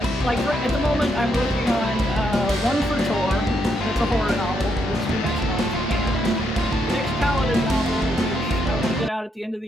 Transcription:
<<
  \new Staff \with { instrumentName = "Lead electric guitar" } { \time 4/4 \key c \mixolydian \tempo 4 = 184 <e' e''>8 <g' g''>4 <e' e''>8 <e' e''>8. <d' d''>8. <c' c''>8~ | <c' c''>4 <d' d''>8 <e' e''>4 r4. | <d' d''>8 <d' d''>4 <bes' bes''>8 <g' g''>4. <f' f''>8~ | <f' f''>8 <e' e''>8 <d' d''>4 r2 |
<f' f''>8 <a' a''>4 <f' f''>8 <f' f''>8. <e' e''>8. r8 | <f' f''>8 <a' a''>4 <f' f''>8 <f' f''>8. <e' e''>8. r8 | <f' f''>8 <a' a''>4 <f' f''>8 <f' f''>8 <d' d''>8 <c' c''>8 <d' d''>8 | }
  \new Staff \with { instrumentName = "Distorted electric guitar" } { \time 4/4 \key c \mixolydian <c g c' e' g' c''>4. <c g c' e' g' c''>2~ <c g c' e' g' c''>8 | <c g c' e' g' c''>4. <c g c' e' g' c''>2 <g, d g bes d' g'>8~ | <g, d g bes d' g'>4 <g, d g bes d' g'>2~ <g, d g bes d' g'>8 <g, d g bes d' g'>8~ | <g, d g bes d' g'>4 <g, d g bes d' g'>2~ <g, d g bes d' g'>8 <d, a, d a f'>8~ |
<d, a, d a f'>4 <d, a, d a f'>2~ <d, a, d a f'>8 <d, a, d a f'>8~ | <d, a, d a f'>4 <d, a, d a f'>2~ <d, a, d a f'>8 <f, c f a c' f'>8~ | <f, c f a c' f'>4 <f, c f a c' f'>2~ <f, c f a c' f'>8 r8 | }
  \new Staff \with { instrumentName = "Distorted electric guitar" } { \clef bass \time 4/4 \key c \mixolydian <c g c'>1 | <c g c'>2.~ <c g c'>8 <g, d g>8~ | <g, d g>2.~ <g, d g>8 <g, d g>8~ | <g, d g>2.~ <g, d g>8 <d, a, d>8~ |
<d, a, d>2.~ <d, a, d>8 <d, a, d>8~ | <d, a, d>2.~ <d, a, d>8 <f, c f>8~ | <f, c f>2.~ <f, c f>8 r8 | }
  \new Staff \with { instrumentName = "Distorted electric guitar" } { \clef bass \time 4/4 \key c \mixolydian r1 | r1 | r1 | r1 |
<d, a, d>4. <d, a, d>2~ <d, a, d>8 | <d, a, d>4. <d, a, d>2 <f, c f>8~ | <f, c f>4 <f, c f>2~ <f, c f>8 r8 | }
  \new Staff \with { instrumentName = "Picked electric bass" } { \clef bass \time 4/4 \key c \mixolydian c,8 c,8 c,8 c,8 c,8 c,8 e,,8 c,8 | c,8 c,8 c,8 c,8 c,8 c,8 e,,8 g,,8 | g,,8 g,,8 g,,8 g,,8 g,,8 g,,8 bes,,8 g,,8 | g,,8 g,,8 g,,8 g,,8 g,,8 g,,8 bes,,8 d,,8 |
d,,8 d,,8 d,,8 d,,8 d,,8 d,,8 f,,8 d,,8 | d,,8 d,,8 d,,8 d,,8 d,,8 d,,8 f,,8 f,,8 | f,,8 f,,8 f,,8 f,,8 f,,8 f,,8 a,,8 cis,8 | }
  \new DrumStaff \with { instrumentName = "Drums" } \drummode { \time 4/4 <cymc bd>8 bd8 <cymc sn>4 <cymc bd>8 bd8 <cymc sn>4 | <cymc bd>8 bd8 <cymc sn>4 <cymc bd>8 bd8 <cymc sn>8 <cymc bd>8 | cymc8 bd8 <cymc sn>4 <cymc bd>8 bd8 <cymc sn>4 | <cymc bd>8 bd8 <cymc sn>4 <cymc bd>8 bd8 sn8 tomfh8 |
cymc8 bd8 <cymc sn>4 <cymc bd>8 bd8 <cymc sn>4 | <cymc bd>8 bd8 <cymc sn>4 <cymc bd>8 bd8 <cymc sn>8 <cymc bd>8 | cymc8 bd8 <cymc sn>4 <cymc bd>8 bd8 <cymc sn>4 | }
>>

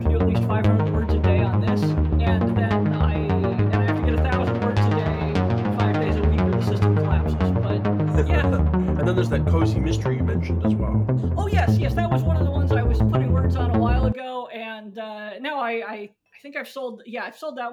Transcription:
\new Staff \with { instrumentName = "Synth arpeggio sound" } { \clef bass \time 4/4 \key ees \dorian \tempo 4 = 102 ees,16 ges,16 bes,16 aes,16 aes,16 ees16 ees,16 ees,16 ges,16 bes,16 aes,16 aes,16 ees16 ees,16 ees,16 ges,16 | bes,16 aes,16 aes,16 ees16 ees,16 ees,16 ges,16 bes,16 aes,16 aes,16 ees16 ees,16 ees,16 ges,16 bes,16 aes,16 | aes,16 ees16 ees,16 ees,16 ges,16 bes,16 aes,16 aes,16 ees16 ees,16 ees,16 ges,16 bes,16 aes,16 aes,16 ees16 | ees,16 ees,16 ges,16 bes,16 aes,16 aes,16 ees16 ees,16 ees,16 ges,16 ees,16 ges16 ees,16 bes,16 bes,16 ees,16 |
f,16 a,16 c,16 a,16 c16 f,16 f,16 f,16 a,16 c,16 a,16 c16 f,16 f,16 f,16 a,16 | c,16 a,16 c16 f,16 f,16 f,16 a,16 c,16 a,16 c16 f,16 f,16 f,16 a,16 c,16 a,16 | }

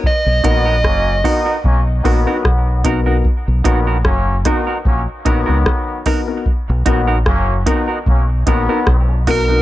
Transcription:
<<
  \new Staff \with { instrumentName = "Lead electric guitar" } { \time 4/4 \key b \major \tempo 4 = 75 dis''2. r4 | r1 | r2. r8 ais'8 | }
  \new Staff \with { instrumentName = "Clean electric guitar" } { \time 4/4 \key b \major r8 <dis' fis' ais'>16 <dis' fis' ais'>16 r8 <dis' fis' ais'>16 <dis' fis' ais'>16 r8 <dis' fis' ais'>16 <dis' fis' ais'>16 r8 <dis' fis' ais'>16 <dis' fis' ais'>16 | r8 <dis' fis' ais'>16 <dis' fis' ais'>16 r8 <dis' fis' ais'>16 <dis' fis' ais'>16 r8 <dis' fis' ais'>16 <dis' fis' ais'>16 r8 <dis' fis' ais'>16 r16 | r8 <dis' fis' ais'>16 <dis' fis' ais'>16 r8 <dis' fis' ais'>16 <dis' fis' ais'>16 r8 <dis' fis' ais'>16 <dis' fis' ais'>16 r8 <dis' fis' ais'>16 <dis' fis' ais'>16 | }
  \new Staff \with { instrumentName = "Upright piano" } { \time 4/4 \key b \major r8 <b dis' fis' ais'>16 r8. <b dis' fis' ais'>16 r8. <b dis' fis' ais'>16 <b dis' fis' ais'>16 r8 <b dis' fis' ais'>16 <b dis' fis' ais'>16 | r8 <b dis' fis' ais'>16 r8. <b dis' fis' ais'>16 r8. <b dis' fis' ais'>16 <b dis' fis' ais'>16 r8 <b dis' fis' ais'>16 <b dis' fis' ais'>16 | r8 <b dis' fis' ais'>16 r8. <b dis' fis' ais'>16 r8. <b dis' fis' ais'>16 <b dis' fis' ais'>16 r8 <b dis' fis' ais'>16 <b dis' fis' ais'>16 | }
  \new Staff \with { instrumentName = "Trombone section" } { \time 4/4 \key b \major r8 <dis fis b>8 <fis ais cis'>8 <dis b dis'>8 <fis ais cis'>16 r16 <dis fis b>4 r8 | r8 <dis fis b>8 <fis ais cis'>8 <dis b dis'>8 <fis ais cis'>16 r16 <dis fis b>4 r8 | r8 <dis fis b>8 <fis ais cis'>8 <dis b dis'>8 <fis ais cis'>16 r16 <dis fis b>4 r8 | }
  \new Staff \with { instrumentName = "Fingered electric bass" } { \clef bass \time 4/4 \key b \major r16 b,,16 ais,,8 fis,,8 r8 b,,8 ais,,16 r16 b,,4 | r16 b,,16 ais,,8 fis,,8 r8 ais,,16 r16 ais,,16 cis,16 r4 | r16 b,,16 ais,,8 fis,,8 r8 b,,8 ais,,16 r16 b,,4 | }
  \new DrumStaff \with { instrumentName = "Drums" } \drummode { \time 4/4 bd8 <hh bd>8 <bd ss>8 <hho bd>8 bd8 <hho bd>8 <bd ss>8 <hh bd>8 | bd8 <hh bd>8 <bd ss>8 <hh bd ss>8 bd8 <hh bd>8 <bd ss>8 <hho bd>8 | bd8 <hh bd>8 <bd ss>8 <hh bd>8 bd8 <hh bd>8 <bd ss>8 <hho bd>8 | }
>>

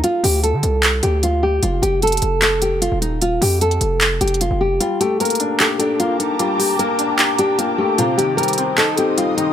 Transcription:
<<
  \new Staff \with { instrumentName = "Ambient pad" } { \time 4/4 \key g \minor \tempo 4 = 151 r1 | r1 | r1 | <g'' a'' bes'' d'''>1~ |
<g'' a'' bes'' d'''>1 | <g' ees'' c''' ees'''>1 | }
  \new Staff \with { instrumentName = "Nylon-string guitar" } { \time 4/4 \key g \minor f'8 g'8 a'4 r8 g'8 f'8 g'8 | f'8 g'8 a'4 a'8 g'8 f'8 ees'8 | f'8 g'8 a'4 r8 g'8 f'8 g'8 | f'8 g'8 bes'4 a'8 g'8 f'8 ees'8 |
f'8 g'8 bes'4 r8 g'8 f'8 g'8 | f'8 g'8 bes'4 a'8 g'8 f'8 ees'8 | }
  \new Staff \with { instrumentName = "Felt piano" } { \time 4/4 \key g \minor r1 | r1 | r1 | g8 a8 bes8 d'8 g'8 d'8 bes4 |
g4 bes8 d'8 g'8 d'8 bes8 a8 | c8 ees8 g8 c'8 ees'8 c'8 g8 ees8 | }
  \new Staff \with { instrumentName = "808-style bass" } { \clef bass \time 4/4 \key g \minor r8 d,8. d16 c,4 d,4. | f,,8 f,,4 f,,4.~ f,,16 ees,,8.~ | ees,,8 f,4 f,,4 f,,8. f,,8. | r1 |
r1 | r1 | }
  \new DrumStaff \with { instrumentName = "Drums" } \drummode { \time 4/4 hh8 hho8 hh8 hh8 <hc hh>8 hh8 hh4 | hh8 hh8 hh32 hh32 hh32 hh32 hh8 <hc hh>8 hh8 hh8 hh8 | hh8 hho8 hh16 hh16 hh8 \tuplet 3/2 { <hc hh>16 r16 r16 hh16 hh16 hh16 } hh4 | hh8 hh8 hh32 hh32 hh32 hh32 hh8 <hc hh>8 hh8 hh8 hh8 |
hh8 hho8 hh8 hh8 <hc hh>8 hh8 hh4 | hh8 hh8 hh32 hh32 hh32 hh32 hh8 <hc hh>8 hh8 hh8 hh8 | }
>>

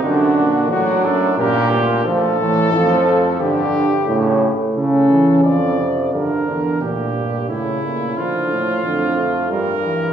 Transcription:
<<
  \new Staff \with { instrumentName = "Trumpet" } { \time 3/4 \key g \minor \tempo 4 = 89 fis'4 fis'8 a'8 bes'8 f'8 | a'2 g'4~ | g'8 r8 a'4 d''4 | r2. |
r2. | }
  \new Staff \with { instrumentName = "Trumpet" } { \time 3/4 \key g \minor d'4 d'4 g'4 | r2. | r2. | bes'4 g'4 e'4 |
f'2 bes'4 | }
  \new Staff \with { instrumentName = "Trombone" } { \clef bass \time 3/4 \key g \minor d4 fis4 bes,4 | f8 e8 f4 d4 | cis8 r8 cis8 e8 f8 c8 | d8 d8 bes,4 cis4 |
f4 d8 a8 g8 e8 | }
  \new Staff \with { instrumentName = "Euphonium" } { \clef bass \time 3/4 \key g \minor fis,8 bes,8 a,8 fis,8 g,8 d,8 | d,8 a,8 f,4 g,4 | a,8 r8 cis4 f,4 | g,8 e,8 d,8 g,8 a,8 bes,8 |
d8 a,8 f,4 g,4 | }
>>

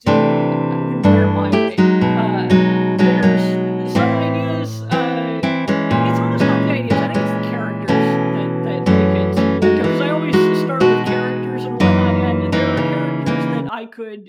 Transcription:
\new Staff \with { instrumentName = "Nylon-string guitar" } { \clef bass \time 4/4 \key b \mixolydian \tempo 4 = 123 << { <e a d'>2 <e a d'>4 <a e' g'>8 <fis gis dis'>8~ | <fis gis dis'>4 <fis gis dis'>4 <fis gis dis'>8 <fis gis dis'>4. | <e c' e'>4. r8 <e c' e'>4 <e c' e'>8 <e gis cis'>8~ | <e gis cis'>4 <e gis cis'>8 r8 <e gis cis'>8 <e gis cis'>4. |
<e a cis'>2 <e a cis'>4 <e a cis'>8 <gis dis' fis'>8~ | <gis dis' fis'>4 <gis dis' fis'>8 r8 <gis dis' fis'>8 <gis dis' fis'>4. | <e ais dis'>4. <e ais dis'>4. <e ais dis'>8 r8 | } \\ { c2 g,4 r4 | b,2 b,2 | a,2 e2 | ais,2 ais,2 |
b,2 fis,2 | e2 b,2 | fis,2 cis2 | } >> }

